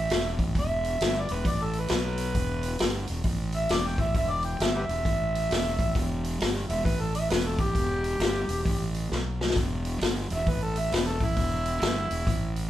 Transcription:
Already playing: harmonica E5
0.10 fingered electric bass E1, snare, open hi-hat
0.39 fingered electric bass A1, kick, open hi-hat
0.55 fingered electric bass E1, kick, open hi-hat
0.60 harmonica E5
0.84 open hi-hat
1.01 fingered electric bass G1, snare, open hi-hat
1.19 harmonica D5
1.29 fingered electric bass E1, open hi-hat
1.33 harmonica B4
1.45 fingered electric bass A1, harmonica D5, kick, open hi-hat
1.64 harmonica A4
1.73 open hi-hat
1.80 harmonica B4
1.88 fingered electric bass B1, snare, open hi-hat
2.18 open hi-hat
2.35 fingered electric bass E1, kick, open hi-hat
2.63 open hi-hat
2.79 fingered electric bass G1, snare, open hi-hat
3.07 fingered electric bass E1, open hi-hat
3.24 fingered electric bass A1, kick, open hi-hat
3.52 harmonica E5, open hi-hat
3.69 fingered electric bass E1, harmonica D5, snare, open hi-hat
3.87 harmonica G5
3.98 fingered electric bass A1, harmonica E5, kick, open hi-hat
4.14 fingered electric bass E1, harmonica E5, kick, open hi-hat
4.30 harmonica D5
4.43 harmonica G5, open hi-hat
4.60 fingered electric bass G1, harmonica E5, snare, open hi-hat
4.75 harmonica G4 B4 E5
4.89 fingered electric bass E1, open hi-hat
5.05 fingered electric bass A1, kick, open hi-hat
5.35 open hi-hat
5.50 fingered electric bass E1, snare, open hi-hat
5.79 fingered electric bass A1, kick, open hi-hat
5.95 fingered electric bass E1, kick, open hi-hat
6.24 open hi-hat
6.40 fingered electric bass G1, snare, open hi-hat
6.69 fingered electric bass E1, harmonica E5, open hi-hat
6.85 fingered electric bass A1, harmonica B4, kick, open hi-hat
7.01 harmonica A4
7.15 harmonica E5, open hi-hat
7.30 fingered electric bass E1, harmonica B4, snare, open hi-hat
7.46 harmonica A4
7.58 fingered electric bass A1, harmonica G4, kick, open hi-hat
7.75 fingered electric bass E1, kick, open hi-hat
8.04 open hi-hat
8.19 fingered electric bass G1, snare, open hi-hat
8.48 fingered electric bass E1, open hi-hat
8.66 fingered electric bass A1, kick, open hi-hat
8.94 open hi-hat
9.12 fingered electric bass B1, snare
9.41 snare
9.50 snare
9.56 fingered electric bass E1, kick, open hi-hat
9.85 open hi-hat
10.01 fingered electric bass G1, snare, open hi-hat
10.30 fingered electric bass E1, harmonica E5, open hi-hat
10.47 fingered electric bass A1, harmonica B4, kick, open hi-hat
10.63 harmonica A4
10.76 harmonica E5, open hi-hat
10.92 fingered electric bass E1, harmonica B4, snare, open hi-hat
11.07 harmonica A4
11.20 fingered electric bass A1, harmonica E4, kick, open hi-hat
11.37 fingered electric bass E1, kick, open hi-hat
11.66 open hi-hat
11.82 fingered electric bass G1, snare, open hi-hat
12.11 fingered electric bass E1, open hi-hat
12.27 fingered electric bass A1, kick, open hi-hat
12.56 open hi-hat

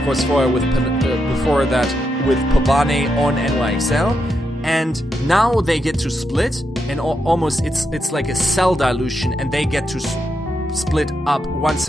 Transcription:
Already playing: fingered electric bass C2, overdriven electric guitar A3 C4 F4, electric slide guitar C4, clean electric guitar D4, tonewheel organ A4 D5 F5 C6
0.18 fingered electric bass D2, clean electric guitar F4, snare, closed hi-hat, tambourine
0.60 fingered electric bass A#1, clean electric guitar C4, electric slide guitar C4
1.00 fingered electric bass C2, overdriven electric guitar C3 G3 A#3, clean electric guitar A#3, electric slide guitar D#4, tonewheel organ A#4 C5 G5, kick, closed hi-hat
1.42 fingered electric bass C2, electric slide guitar D4
1.83 clean electric guitar C4, electric slide guitar C4, snare, closed hi-hat, tambourine
2.24 fingered electric bass C2, overdriven electric guitar A#3 D#4, clean electric guitar D4
2.29 overdriven electric guitar G3
2.65 fingered electric bass C2, electric slide guitar A#3, clean electric guitar C4, kick, closed hi-hat
3.06 fingered electric bass A#1, overdriven electric guitar A#3 D#4, clean electric guitar D4
3.11 overdriven electric guitar G3
3.47 fingered electric bass C2, clean electric guitar D#4, snare, closed hi-hat
3.68 high tom
3.89 fingered electric bass A1, clean electric guitar A#3, mid tom
4.10 floor tom
4.29 fingered electric bass A#1, tonewheel organ D3 A#3 C4 F4, clean electric guitar F4, kick, closed hi-hat
4.71 clean electric guitar A4
4.92 fingered electric bass A#1
5.12 fingered electric bass A#1, clean electric guitar A4, snare, closed hi-hat
5.53 fingered electric bass A#1, kick
5.94 fingered electric bass A#1, clean electric guitar A#4, kick, closed hi-hat
6.35 fingered electric bass A#1, clean electric guitar A4, kick
6.76 fingered electric bass A#1, clean electric guitar F4, snare, closed hi-hat
7.17 fingered electric bass G1, clean electric guitar G4
7.58 fingered electric bass A1, tonewheel organ C#3 E3 G3 E4, clean electric guitar E4, kick, closed hi-hat
8.00 clean electric guitar G4
8.21 fingered electric bass A1
8.40 fingered electric bass A1, clean electric guitar G4, snare, closed hi-hat
8.82 fingered electric bass A1
9.23 fingered electric bass A1, clean electric guitar A4, kick, closed hi-hat
9.64 fingered electric bass A1, clean electric guitar G4, kick
10.04 fingered electric bass A1, clean electric guitar E4, snare, closed hi-hat
10.46 fingered electric bass C#2, clean electric guitar F#4
10.87 fingered electric bass D2, tonewheel organ D3 F3 C4 F4, clean electric guitar F4, kick, closed hi-hat
11.28 clean electric guitar A4
11.50 fingered electric bass D2
11.69 fingered electric bass D2, clean electric guitar A4, snare, closed hi-hat

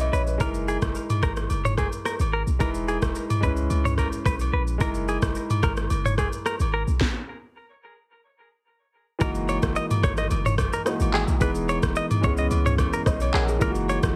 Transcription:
Already playing: grand piano G#3 C#4 E4 B4 E5
0.00 grand piano D#5, high agogo
0.13 808-style bass A#1, clean electric guitar B4, grand piano C#5, shaker
0.27 grand piano B4, shaker
0.38 808-style bass F#1, grand piano G#3 D#4 E4, clean electric guitar A#4, kick, high agogo, shaker
0.43 grand piano A#4
0.54 shaker
0.68 clean electric guitar G#4, high agogo, shaker
0.82 808-style bass F#1, kick, cross-stick, shaker
0.95 shaker
1.10 mid tom, high agogo, shaker
1.23 808-style bass G#1, clean electric guitar A#4, kick, cross-stick, shaker
1.36 cross-stick, shaker
1.50 808-style bass F#1, high agogo, shaker
1.65 clean electric guitar C#5, mid tom, shaker
1.78 clean electric guitar G#4, kick, cross-stick, high agogo, shaker
1.92 shaker
2.05 clean electric guitar A#4, cross-stick, shaker
2.19 808-style bass G#1, high agogo, shaker
2.33 clean electric guitar A#4
2.47 808-style bass B1, shaker
2.59 808-style bass E1, grand piano G#3 D#4 E4 B4, clean electric guitar A#4, kick, high agogo, shaker
2.74 shaker
2.88 clean electric guitar G#4, high agogo, shaker
3.02 808-style bass E1, kick, cross-stick, shaker
3.15 shaker
3.30 mid tom, high agogo, shaker
3.40 808-style bass C#2, grand piano G#3 C#4 E4, clean electric guitar B4, kick, shaker
3.45 grand piano B4
3.57 shaker
3.70 808-style bass C#2, high agogo, shaker
3.85 clean electric guitar C#5, mid tom, shaker
3.98 clean electric guitar A#4, kick, cross-stick, high agogo, shaker
4.12 shaker
4.26 808-style bass B1, clean electric guitar B4, kick, cross-stick, shaker
4.39 high agogo, shaker
4.53 808-style bass A#1, clean electric guitar B4
4.67 shaker
4.78 808-style bass F#1, grand piano G#3 D#4 E4, clean electric guitar A#4, kick, high agogo, shaker
4.83 grand piano A#4
4.94 shaker
5.08 clean electric guitar G#4, high agogo, shaker
5.22 808-style bass F#1, kick, cross-stick, shaker
5.35 shaker
5.50 mid tom, high agogo, shaker
5.63 808-style bass G#1, clean electric guitar A#4, kick, cross-stick, shaker
5.77 cross-stick, shaker
5.90 808-style bass F#1, high agogo, shaker
6.05 clean electric guitar C#5, mid tom, shaker
6.18 clean electric guitar G#4, kick, cross-stick, high agogo, shaker
6.33 shaker
6.46 clean electric guitar A#4, cross-stick, shaker
6.60 808-style bass G#1, high agogo, shaker
6.74 clean electric guitar A#4
6.88 808-style bass B1, shaker
7.01 kick, snare
9.19 808-style bass F#1, grand piano E3 G#3 A#3 D#4, clean electric guitar A#4, kick, high agogo, shaker
9.24 grand piano F#4
9.35 shaker
9.49 clean electric guitar C#5, high agogo, shaker
9.62 808-style bass F#1, kick, cross-stick, shaker
9.76 clean electric guitar D#5, shaker
9.91 mid tom, high agogo, shaker
10.03 808-style bass G#1, clean electric guitar C#5, kick, cross-stick, shaker
10.17 clean electric guitar D#5, cross-stick, shaker
10.31 808-style bass F#1, high agogo, shaker
10.45 clean electric guitar C#5, mid tom, shaker
10.58 kick, cross-stick, high agogo, shaker
10.73 clean electric guitar A#4, shaker
10.85 grand piano E3 G#3 A#3 D#4 F#4, cross-stick, low woodblock, shaker
11.00 808-style bass G#1, high agogo, shaker
11.14 clean electric guitar G#4, clap
11.28 808-style bass B1, shaker
11.40 808-style bass E1, grand piano E3 G#3 B3 D#4 G#4, clean electric guitar B4, kick, high agogo, shaker
11.55 shaker
11.69 clean electric guitar C#5, high agogo, shaker
11.83 808-style bass E1, kick, cross-stick, shaker
11.96 clean electric guitar D#5, shaker
12.11 mid tom, high agogo, shaker
12.21 808-style bass C#2, grand piano E3 G#3 B3 C#4, clean electric guitar C#5, kick, shaker
12.26 grand piano G#4
12.37 clean electric guitar D#5, shaker
12.51 808-style bass C#2, high agogo, shaker
12.66 clean electric guitar C#5, mid tom, shaker
12.78 kick, cross-stick, high agogo, shaker
12.93 clean electric guitar A#4, shaker
13.06 808-style bass B1, grand piano D#5, kick, cross-stick, low woodblock, shaker
13.20 grand piano C#5, high agogo, shaker
13.34 808-style bass A#1, clean electric guitar G#4, grand piano A#4, clap
13.48 grand piano G#4, shaker
13.59 808-style bass F#1, grand piano E3 G#3 A#3 D#4, clean electric guitar A#4, kick, high agogo, shaker
13.64 grand piano F4
13.70 grand piano F#4
13.75 shaker
13.89 clean electric guitar C#5, high agogo, shaker
14.03 808-style bass F#1, kick, cross-stick, shaker

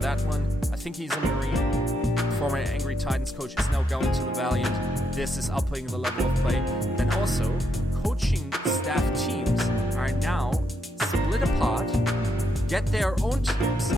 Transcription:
Already playing: upright bass G1, hollow-body jazz guitar F3 A#3 D4 G4
0.02 shaker
0.18 open hi-hat, shaker
0.32 open hi-hat, shaker
0.50 shaker
0.63 kick, shaker
0.80 open hi-hat, shaker
0.94 open hi-hat, shaker
1.11 clap, shaker
1.23 upright bass G1, hollow-body jazz guitar F3 A#3 D4 A#4, shaker
1.42 open hi-hat, shaker
1.52 hollow-body jazz guitar F3 A#3 D4, kick, open hi-hat
1.57 hollow-body jazz guitar G4, shaker
1.73 upright bass A#1, open hi-hat, shaker
1.87 shaker
2.04 upright bass A#1, open hi-hat, shaker
2.18 clap, open hi-hat, shaker
2.34 upright bass G1, shaker
2.49 shaker
2.65 kick, open hi-hat, shaker
2.79 open hi-hat, shaker
2.98 shaker
3.10 kick, shaker
3.27 open hi-hat, shaker
3.41 open hi-hat, shaker
3.58 upright bass G1, clap, shaker
3.72 upright bass D2, shaker
3.89 open hi-hat, shaker
4.00 upright bass F1, hollow-body jazz guitar F3 C4 D#4, kick, mid tom, open hi-hat, shaker
4.06 hollow-body jazz guitar G#4
4.20 open hi-hat, shaker
4.35 shaker
4.51 upright bass G#1, mid tom, open hi-hat, shaker
4.65 clap, open hi-hat, shaker
4.82 upright bass F1, shaker
4.96 mid tom, shaker
5.13 open hi-hat, shaker
5.27 open hi-hat, shaker
5.44 mid tom, shaker
5.58 kick, shaker
5.75 open hi-hat, shaker
5.88 mid tom, open hi-hat, shaker
6.06 clap, shaker
6.18 upright bass F1, hollow-body jazz guitar F3 C4 D#4 A#4, shaker
6.36 mid tom, open hi-hat, shaker
6.48 hollow-body jazz guitar F3 C4 D#4, kick, open hi-hat, shaker
6.53 hollow-body jazz guitar G#4
6.67 upright bass G#1, open hi-hat, shaker
6.81 mid tom, shaker
6.98 upright bass G#1, open hi-hat, shaker
7.12 clap, open hi-hat, shaker
7.29 upright bass F1, mid tom, shaker
7.43 shaker
7.60 kick, open hi-hat, shaker
7.74 mid tom, open hi-hat, shaker
7.92 shaker
8.05 kick, shaker
8.22 upright bass F1, mid tom, open hi-hat, shaker
8.36 open hi-hat, shaker
8.53 clap, shaker
8.65 hollow-body jazz guitar F3 C4 D#4 A#4, mid tom, shaker
8.84 open hi-hat, shaker
8.95 upright bass G1, hollow-body jazz guitar F3 A#3 D4, kick, open hi-hat, shaker
9.00 hollow-body jazz guitar G4
9.15 mid tom, open hi-hat, shaker
9.30 shaker
9.46 upright bass A#1, open hi-hat, shaker
9.60 clap, mid tom, open hi-hat, shaker
9.77 upright bass G1, shaker
9.91 shaker
10.08 mid tom, open hi-hat, shaker
10.22 open hi-hat, shaker
10.40 shaker
10.52 kick, mid tom, shaker
10.70 open hi-hat, shaker
10.83 open hi-hat, shaker
11.01 clap, mid tom, shaker
11.13 upright bass G1, hollow-body jazz guitar F3 A#3 D4 A#4, shaker
11.32 open hi-hat, shaker
11.43 hollow-body jazz guitar F3 A#3 D4, kick, mid tom, open hi-hat, shaker
11.48 hollow-body jazz guitar G4
11.63 upright bass A#1, open hi-hat, shaker
11.77 shaker
11.94 upright bass A#1, mid tom, open hi-hat, shaker
12.07 clap, open hi-hat, shaker
12.24 upright bass G1, open hi-hat, shaker
12.38 mid tom, shaker
12.55 kick, open hi-hat, shaker
12.69 open hi-hat, shaker
12.87 mid tom, open hi-hat, shaker
13.00 kick, shaker
13.17 upright bass G1, open hi-hat, shaker
13.31 mid tom, open hi-hat, shaker
13.49 clap, open hi-hat, shaker
13.60 upright bass A#1, hollow-body jazz guitar F3 A#3 D4 A#4, shaker
13.79 mid tom, open hi-hat, shaker
13.90 upright bass F1, hollow-body jazz guitar F3 C4 D#4, kick, mid tom, open hi-hat

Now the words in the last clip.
that one. I think he's a Marine. Former Angry Titans coach is now going to the Valiant. This is upping the level of play. Then also, coaching staff teams are now split apart, get their own teams,